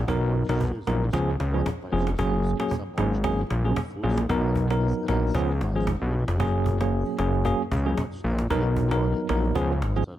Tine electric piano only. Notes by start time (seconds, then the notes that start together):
0.08 F#3 B3 D#4 A#4
0.49 F#3 B3 D#4 A#4
0.87 F#3 B3 D#4 A#4
1.13 F3 B3 C#4 G#4
1.54 F3 B3 C#4 G#4
1.92 F3 B3 C#4 G#4
2.19 F#3 A#3 C#4 G#4
2.59 F#3 A#3 C#4 G#4
2.98 F#3 A#3 C#4 G#4
3.24 F#3 A#3 C#4 G#4
3.65 F#3 A#3 C#4 G#4
4.03 F#3 A#3 C#4 G#4
4.29 F#3 B3 D#4 A#4
4.70 F#3 B3 D#4 A#4
5.08 F#3 B3 D#4 A#4
5.35 F3 B3 C#4 G#4
5.75 F3 B3 C#4 G#4
6.40 F#3 A#3 C#4 G#4
6.81 F#3 A#3 C#4 G#4
7.18 F#3 A#3 C#4 G#4
7.45 F#3 A#3 C#4 G#4
7.86 F#3 A#3 C#4 G#4
8.50 F#3 B3 D#4 A#4
8.91 F#3 B3 D#4 A#4
9.29 F#3 B3 D#4 A#4
9.55 F3 B3 C#4 G#4
9.96 F3 B3 C#4 G#4